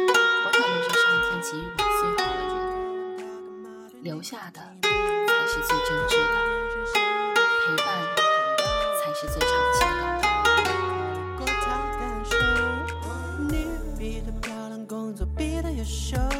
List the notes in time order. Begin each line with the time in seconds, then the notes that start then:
0.08 B4
0.14 A#4
0.53 B4
0.89 A#4 B4
1.79 G#4
2.18 F#4
4.83 G#4
5.28 A#4
5.69 B4
6.11 A#4
6.95 G#4
7.36 A#4
7.78 D5
8.17 D#5
8.58 D5
9.41 B4
9.81 F4
10.23 G#4
10.45 A#4
10.57 G#4
10.65 F#4
11.47 G#4
12.31 A#4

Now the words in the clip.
我想都是上天给予我最好的人。留下的才是最真挚的。陪伴才是最长情的告白。你比他漂亮，工作比他优秀，